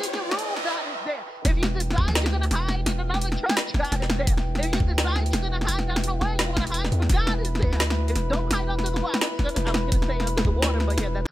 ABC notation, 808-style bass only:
X:1
M:4/4
L:1/8
Q:"Swing 16ths" 1/4=170
K:Em
V:1 name="808-style bass" clef=bass
z8 | E,,,3 D,,3 E,,,2 | E,,,3 z3 E,,,2 | E,,,3 D,,3 E,,,2 |
E,,,3 E,,,4 E,, | E,,,3 D,,3 E,,,2 | E,,,3 z3 E,,,2 | E,,,3 D,,3 E,,,2 |]